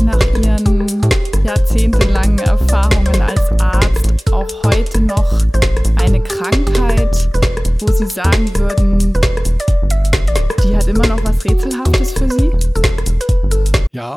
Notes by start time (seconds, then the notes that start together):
0.13 A1 B4, cabasa
0.21 kick, snare, cabasa
0.35 cross-stick, closed hi-hat
0.43 A1, closed hi-hat, cabasa
0.58 closed hi-hat, cabasa
0.66 G4, kick, closed hi-hat, cabasa
0.80 cross-stick
0.88 closed hi-hat, cabasa
1.03 A2 G4, closed hi-hat, cabasa
1.11 kick, snare, cabasa
1.25 closed hi-hat
1.33 G1, cross-stick, closed hi-hat, cabasa
1.48 C5, cabasa
1.56 kick, closed hi-hat, cabasa
1.71 A1
1.78 closed hi-hat, cabasa
1.93 A1 B4, cabasa
2.01 kick, snare, cabasa
2.15 cross-stick, closed hi-hat
2.23 A1, closed hi-hat, cabasa
2.38 C5, closed hi-hat, cabasa
2.46 kick, closed hi-hat, cabasa
2.61 C2
2.69 D5, closed hi-hat, cabasa
2.83 closed hi-hat, cabasa
2.91 kick, snare, cabasa
3.06 D2 C5, closed hi-hat
3.14 G1, snare, closed hi-hat, cabasa
3.28 cross-stick, cabasa
3.36 D5, kick, closed hi-hat, cabasa
3.51 A1
3.59 closed hi-hat, cabasa
3.73 A1 C5, cabasa
3.82 kick, snare, cabasa
3.96 cross-stick, closed hi-hat
4.04 A1, closed hi-hat, cabasa
4.19 closed hi-hat, cabasa
4.27 A4, kick, closed hi-hat, cabasa
4.41 cross-stick
4.49 closed hi-hat, cabasa
4.64 A2 A4, closed hi-hat, cabasa
4.72 kick, snare, cabasa
4.86 closed hi-hat
4.94 G1, cross-stick, closed hi-hat, cabasa
5.09 D5, cabasa
5.17 kick, closed hi-hat, cabasa
5.32 A1
5.40 closed hi-hat, cabasa
5.54 A1 C5, cabasa
5.62 kick, snare, cabasa
5.77 cross-stick, closed hi-hat
5.85 A1, closed hi-hat, cabasa
5.99 A4, closed hi-hat, cabasa
6.07 A2, kick, closed hi-hat, cabasa
6.30 G4, closed hi-hat, cabasa
6.44 closed hi-hat, cabasa
6.52 kick, snare, cabasa
6.67 G1 G4, closed hi-hat
6.75 E1, snare, closed hi-hat, cabasa
6.89 cross-stick, cabasa
6.97 D5, kick, closed hi-hat, cabasa
7.12 E1
7.20 closed hi-hat, cabasa
7.34 E1 B4, cabasa
7.42 kick, snare, cabasa
7.57 cross-stick, closed hi-hat
7.65 E1, closed hi-hat, cabasa
7.80 closed hi-hat, cabasa
7.87 A4, kick, closed hi-hat, cabasa
8.02 cross-stick
8.10 closed hi-hat, cabasa
8.24 E2 A4, closed hi-hat, cabasa
8.33 kick, snare, cabasa
8.47 closed hi-hat
8.55 D1, cross-stick, closed hi-hat, cabasa
8.70 D5, cabasa
8.78 kick, closed hi-hat, cabasa
8.92 E1
9.00 closed hi-hat, cabasa
9.15 E1 B4, cabasa
9.23 kick, snare, cabasa
9.37 cross-stick, closed hi-hat
9.45 E1, closed hi-hat, cabasa
9.60 D5, closed hi-hat, cabasa
9.68 kick, closed hi-hat, cabasa
9.82 G1
9.90 E5, closed hi-hat, cabasa
10.05 closed hi-hat, cabasa
10.13 kick, snare, cabasa
10.27 A1 D5, closed hi-hat
10.36 D1, snare, closed hi-hat, cabasa
10.50 cross-stick, cabasa
10.58 B4, kick, closed hi-hat, cabasa
10.73 E1
10.81 closed hi-hat, cabasa
10.95 E1 A4, cabasa
11.03 kick, snare, cabasa
11.18 cross-stick, closed hi-hat
11.26 E1, closed hi-hat, cabasa
11.40 closed hi-hat, cabasa
11.48 F#4, kick, closed hi-hat, cabasa
11.63 cross-stick
11.71 closed hi-hat, cabasa
11.85 E2 F#4, closed hi-hat, cabasa
11.94 kick, snare, cabasa
12.08 closed hi-hat
12.16 D1, cross-stick, closed hi-hat, cabasa
12.30 B4, cabasa
12.39 kick, closed hi-hat, cabasa
12.53 E1
12.61 closed hi-hat, cabasa
12.75 E1 A4, cabasa
12.84 kick, snare, cabasa
12.98 cross-stick, closed hi-hat
13.06 E1, closed hi-hat, cabasa
13.21 B4, closed hi-hat, cabasa
13.29 kick, closed hi-hat, cabasa
13.43 G1
13.51 A4, closed hi-hat, cabasa
13.66 closed hi-hat, cabasa
13.74 kick, snare, cabasa